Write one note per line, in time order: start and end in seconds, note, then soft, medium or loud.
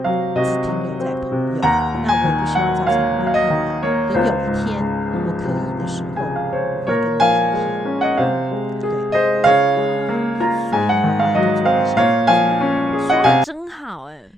0.00 0.34 C3 soft
0.00 0.05 F#3 soft
0.00 0.95 C4 soft
0.00 0.33 F#4 soft
0.00 0.36 D#5 medium
0.04 0.66 F#3 soft
0.04 0.34 F5 medium
0.36 1.30 C3 soft
0.36 1.58 F#4 soft
0.36 0.95 D#5 medium
0.67 1.58 F#3 soft
1.00 1.60 C4 soft
1.32 1.61 C3 soft
1.62 4.12 D#2 medium
1.62 2.54 F#5 medium
1.62 2.10 A#5 medium
1.94 3.15 A#2 soft
2.09 2.56 G#5 medium
2.24 3.47 D#3 soft
2.55 3.17 F#3 soft
2.55 2.84 F#5 medium
2.87 3.82 A#3 soft
2.87 3.81 C#5 medium
2.87 3.25 F5 medium
3.19 4.12 F#3 soft
3.27 3.34 F5 medium
3.34 3.84 D#5 medium
3.50 4.13 D#3 soft
3.83 4.14 A#3 medium
3.83 4.16 C#5 medium
4.14 6.84 C#2 medium
4.14 6.14 F4 soft
4.14 6.13 C5 medium
4.47 5.77 G#2 soft
4.80 6.13 C#3 soft
5.13 5.78 F3 soft
5.45 6.83 C3 soft
5.80 6.84 F3 soft
6.16 6.85 C#3 soft
6.16 6.34 G#5 soft
6.36 6.52 F5 soft
6.53 6.86 C5 soft
6.53 6.85 C#5 soft
6.87 8.15 A#2 medium
6.87 7.19 A#4 soft
6.87 7.21 C#5 medium
7.20 8.16 F3 soft
7.20 7.99 F5 medium
7.20 8.04 G#5 medium
7.53 8.17 G#3 soft
7.85 8.18 C#4 soft
8.01 8.18 D#5 medium
8.01 8.19 F#5 medium
8.17 9.42 C3 soft
8.17 8.80 C5 soft
8.17 8.79 F5 medium
8.51 9.13 G#3 soft
8.83 9.44 G#4 soft
9.12 9.45 G#3 soft
9.12 9.44 C5 medium
9.12 9.46 D#5 medium
9.44 10.69 C#3 medium
9.44 10.69 C#5 medium
9.44 10.68 F5 loud
9.77 10.70 G#3 soft
10.09 10.71 A#3 medium
10.40 10.72 F4 soft
10.40 10.70 A#5 medium
10.72 11.93 G#2 medium
10.72 10.87 G#5 medium
10.89 11.18 F#5 medium
11.04 11.94 D#3 soft
11.19 11.34 F5 medium
11.35 11.95 F#3 medium
11.35 11.64 D#5 medium
11.65 11.96 C4 medium
11.65 11.95 F5 medium
11.97 13.22 A#2 medium
11.97 12.27 C#5 medium
11.97 12.26 F5 medium
12.27 13.23 F3 medium
12.27 13.05 F5 medium
12.27 13.11 G#5 medium
12.61 13.24 C#4 medium
12.93 13.25 G#4 medium
13.09 13.25 D#5 medium
13.09 13.25 F#5 medium
13.24 13.44 C3 medium
13.24 13.44 F5 medium
13.24 13.44 G#5 medium